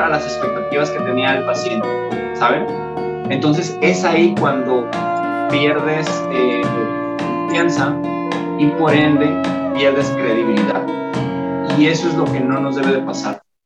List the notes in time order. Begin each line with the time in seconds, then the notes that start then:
Already playing: D#2 A#3 F#4 D#5
0.41 D#3 F#4 D5
0.71 F#4
0.97 A#1 A#2 D#5
1.28 F#4
1.56 D#3
1.82 F#4 B4
2.10 D#2 A#3 F#4 A#4
2.68 D#3 F#4
2.97 F#4
3.24 A#1 A#2
3.54 F#4
3.82 F#2
4.09 G#2
4.37 A#1 A#2 A#3 D4 F4 D5, cajon bass
4.51 cajon slap
4.65 cajon slap
4.92 F3 F4 F5, cajon bass, cajon slap
5.23 D4
5.50 F2 D5, cajon bass
5.78 F4 A#4
6.06 F3 D5, cajon slap
6.33 D4 D5
6.63 A#1 A#2 A#3 D4 F4, cajon bass
6.91 cajon slap
7.19 F3 F4, cajon bass, cajon slap
7.48 D4
7.76 F2, cajon bass
8.04 F4, cajon slap
8.25 B4
8.32 F3 A#4, cajon slap
8.61 D4
8.73 B4
8.87 F#1 F#2 C#4 E4 C#5, cajon bass
9.02 cajon slap
9.16 E5, cajon slap
9.44 F#3 E4, cajon bass, cajon slap
9.71 E4 C#5
10.01 C#2 C#3, cajon bass
10.29 E4, cajon slap
10.42 B4
10.57 F#3, cajon slap
10.85 E4 A#4
11.13 F#1 F#2 A#3 C#4 E4, cajon bass
11.70 F#3 E4, cajon bass, cajon slap
11.99 C#4
12.13 cajon slap
12.26 C#2 C#3, cajon bass
12.56 E4
12.83 F#3, cajon slap
13.14 C#4
13.26 cajon slap